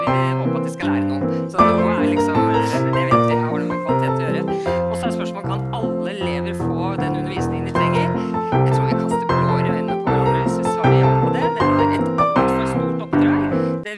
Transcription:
<<
  \new Staff \with { instrumentName = "Upright piano" } { \time 2/4 \key f \major \tempo 4 = 78 <c'' g'' c'''>4. r8 | <d'' d'''>16 <c'' c'''>8 <bes' bes''>16 <a' a''>16 <bes' bes''>8 <c'' c'''>16 | <d'' d'''>16 <bes' bes''>8 <c'' c'''>16 <bes' bes''>16 <a' a''>8 <g' g''>16 | <f' c'' f''>2~ |
<f' c'' f''>4 r4 | <c'' c'''>16 <bes' bes''>8 <a' a''>16 <g' g''>16 <a' a''>8 <bes' bes''>16 | <c'' c'''>16 <a' a''>8 <g' g''>16 <a' a''>16 <bes' bes''>8 <a' a''>16 | <g' g''>16 <a' a''>8 <bes' bes''>16 <c'' c'''>16 <bes' bes''>8 <d'' d'''>16 |
<c'' g'' c'''>4. r8 | }
  \new Staff \with { instrumentName = "Upright piano" } { \clef bass \time 2/4 \key f \major c8 <e bes c'>8 g,8 <e bes c'>8 | <f, a>8 <g, bes>8 <a, c'>8 <c e'>8 | bes,8 <f bes d'>8 c8 <e g c'>8 | f,8 <f a c'>8 c,8 <f a c'>8 |
f,8 <e,, e,>8 <d,, d,>8 <e,, e,>8 | <f,, f,>8 <f a c'>8 <c, c>8 <f a c'>8 | <f,, f,>8 <f a c'>8 <c, c>8 <f a c'>8 | <c, c>8 <e bes c'>8 <g,, g,>8 <e bes c'>8 |
<c, c>8 <e bes c'>8 <g,, g,>8 <e bes c'>8 | }
>>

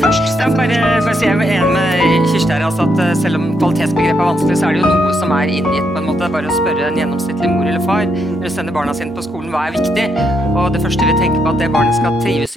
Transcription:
<<
  \new Staff \with { instrumentName = "Grand piano" } { \time 3/4 \key ges \lydian \tempo 4 = 74 <e'' e'''>4 <ees'' ees'''>4 <cis'' cis'''>8 <b' b''>8~ | <b' b''>4. r8 <a' a''>4 | <ees'' ees'''>4 <des'' des'''>4 <bes' bes''>4 | <f' f''>2~ <f' f''>8 ees''8 |
f''4 bes''4 aes''4 | }
  \new Staff \with { instrumentName = "Grand piano" } { \time 3/4 \key ges \lydian a,8 <e a b cis'>4 <e a b cis'>4 <e a b cis'>8 | a,8 <e g b d'>4 <e g b d'>4 <e g b d'>8 | ges,8 <ges bes des'>4 <ges bes des'>4 <ges bes des'>8 | ges,8 <ges bes des'>4 <ges bes des'>4 <ges bes des'>8 |
\tuplet 3/2 { des,8 aes,8 f8 bes8 ees'8 bes8 bes,8 bes8 <des' bes'>8 } | }
>>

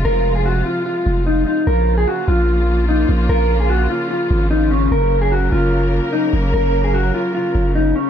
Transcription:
<<
  \new Staff \with { instrumentName = "Clean electric guitar" } { \time 4/4 \key bes \minor \tempo 4 = 148 bes'8. aes'16 ges'8 f'8 f'4 ees'8 ees'8 | bes'8. aes'16 ges'8 f'4. ees'8 r8 | bes'8. aes'16 ges'8 f'8 f'4 ees'8 des'8 | bes'8. aes'16 ges'8 f'4. ees'8 r8 |
bes'8. aes'16 ges'8 f'8 f'4 ees'8 des'8 | }
  \new Staff \with { instrumentName = "String section" } { \clef bass \time 4/4 \key bes \minor << { <f aes f'>1 | <f bes f'>1~ | <f bes f'>1 | <ges bes bes'>1~ |
<ges bes bes'>1 | } \\ { c1 | des1~ | des1~ | des1~ |
des1 | } >> }
  \new Staff \with { instrumentName = "808-style bass" } { \clef bass \time 4/4 \key bes \minor f,,4. r4 f,,4 r8 | bes,,4 r8 bes,,2 bes,,8 | bes,,4. r4 aes,,4. | ges,,4. ges,,4~ ges,,16 r8. ges,,8 |
ges,,4. r4 ges,,4 r8 | }
>>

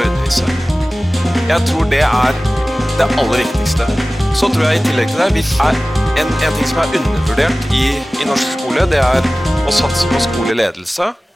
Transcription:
<<
  \new Staff \with { instrumentName = "Horn section" } { \time 4/4 \key aes \major \tempo 4 = 137 <ees' f' aes' c''>8 <ees' f' aes' f''>16 r4. r16 <ees' f' aes' c''>16 <ees' f' aes' f''>16 r4 | r8 <ees' g' aes' c''>2.~ <ees' g' aes' c''>8~ | <ees' g' aes' c''>8 <ees' g' aes' f''>16 r2. r16 | r8 <ees' g' aes' c''>2.~ <ees' g' aes' c''>8~ |
<ees' g' aes' c''>8 <ees' g' aes' f''>16 r4. r16 <ees' g' aes' c''>16 <ees' g' aes' f''>16 r4 | r8 <ees' f' aes' c''>2.~ <ees' f' aes' c''>8 | }
  \new Staff \with { instrumentName = "Tonewheel organ" } { \time 4/4 \key aes \major f16 r8 f16 r8 ees'8 aes16 r8 f16 bes8. c'16 | aes16 r8 aes16 r8 g'8 c'16 r8 aes16 c'8. ees'16 | aes16 r8 aes16 r8 g'8 c'16 r8 aes16 c'8. ees'16 | aes16 r8 aes16 r8 g'8 c'16 r8 aes16 c'8. ees'16 |
aes16 r8 aes16 r8 g'8 c'16 r8 aes16 c'8. ees'16 | f16 r8 f16 r8 ees'8 aes16 r8 f16 bes8. c'16 | }
  \new Staff \with { instrumentName = "Analog synth pad" } { \clef bass \time 4/4 \key aes \major r1 | r1 | r1 | r1 |
r1 | <ees aes f'>1 | }
  \new Staff \with { instrumentName = "Fingered electric bass" } { \clef bass \time 4/4 \key aes \major r16 c,16 r16 f,,8. f,16 r8 f,4~ f,16 f,16 r16 | aes,,8 r16 aes,,8. aes,16 r8 aes,,4~ aes,,16 r8 | r16 ees,16 r16 aes,,8. aes,16 r8 aes,4~ aes,16 r8 | aes,,8 r16 aes,,8. aes,16 r8 aes,,4~ aes,,16 r8 |
r16 ees,16 r16 aes,,8. aes,16 r2 r16 | f,,8 r16 f,,8. f,16 r8 f,,4~ f,,16 r8 | }
  \new DrumStaff \with { instrumentName = "Drums" } \drummode { \time 4/4 <bd cymr tamb>16 cymr16 <bd cymr tamb>16 <sn tamb>16 <hc cymr sn tamb>16 sn16 <bd cymr tamb>16 <bd tamb>16 <cymr tamb>8 <cymr sn tamb>16 <sn tamb>16 <hc cymr sn tamb>8 <cymr tamb>16 <sn tamb>16 | <bd cymr tamb>8 <bd cymr tamb>16 <sn tamb>16 <hc cymr sn tamb>8 <bd cymr tamb>16 <bd tamb>16 <cymr tamb>16 sn16 <cymr tamb>16 tamb16 <hc cymr sn tamb>16 sn16 <cymr tamb>16 <sn tamb>16 | <bd cymr tamb>16 cymr16 <bd cymr tamb>16 <sn tamb>16 <hc cymr sn tamb>16 sn16 <bd cymr tamb>16 <bd tamb>16 <cymr sn tamb>32 <cymr sn>32 <cymr sn>32 <cymr sn>32 <cymr sn tamb>16 <sn tamb>16 <hc cymr sn tamb>8 <cymr tamb>16 <sn tamb>16 | <bd cymr tamb>8 <bd cymr tamb>16 <sn tamb>16 <hc cymr sn tamb>8 <bd cymr tamb>16 <bd tamb>16 <cymr tamb>16 sn16 <cymr tamb>16 tamb16 <hc cymr sn tamb>16 sn16 <cymr tamb>16 <sn tamb>16 |
<bd cymr tamb>16 cymr16 <bd cymr tamb>16 <sn tamb>16 <hc cymr sn tamb>16 sn16 <bd cymr tamb>16 <bd tamb>16 <cymr tamb>8 <cymr sn tamb>16 <sn tamb>16 <hc cymr sn tamb>8 <cymr tamb>16 <sn tamb>16 | <bd cymr tamb>8 <bd cymr tamb>16 <sn tamb>16 <hc cymr sn tamb>8 <bd cymr tamb>16 <bd tamb>16 <cymr tamb>16 sn16 <cymr tamb>16 tamb16 <hc cymr sn tamb>16 sn16 <cymr tamb>16 <sn tamb>16 | }
>>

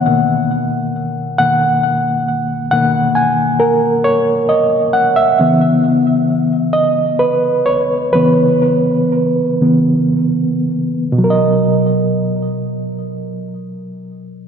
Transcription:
<<
  \new Staff \with { instrumentName = "Reed electric piano" } { \time 6/8 \key b \major \tempo 4. = 44 fis''4. fis''4. | fis''8 gis''8 ais'8 cis''8 dis''8 fis''16 e''16~ | e''4. dis''8 b'8 cis''8 | b'2 r4 |
<b, fis ais' dis''>2. | }
  \new Staff \with { instrumentName = "Reed electric piano" } { \clef bass \time 6/8 \key b \major <b, dis ais>4. <b, dis ais>8 r4 | <b, dis ais>2. | <cis e b>2. | <cis e b>8 r4 <cis e b>8 r4 |
r2. | }
>>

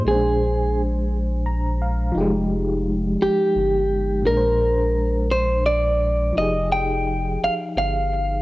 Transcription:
<<
  \new Staff \with { instrumentName = "Clean electric guitar" } { \time 6/8 \key f \dorian \tempo 4. = 57 aes'4 r2 | r4. g'4. | bes'4. c''8 d''4 | ees''8 g''4 f''8 f''4 | }
  \new Staff \with { instrumentName = "FM electric piano" } { \time 6/8 \key f \dorian << { r2 bes''8 f''8 | r2. | r2. | r2. | } \\ { <bes, aes c' d' c''>2. | <f aes ees' g'>2. | <bes, aes d' bes' c''>2. | <f ees' g' aes'>2. | } >> }
  \new Staff \with { instrumentName = "Analog synth bass" } { \clef bass \time 6/8 \key f \dorian bes,,2. | f,,4. g,,8 g,,4 | bes,,2. | f,,4. g,,8 g,,4 | }
>>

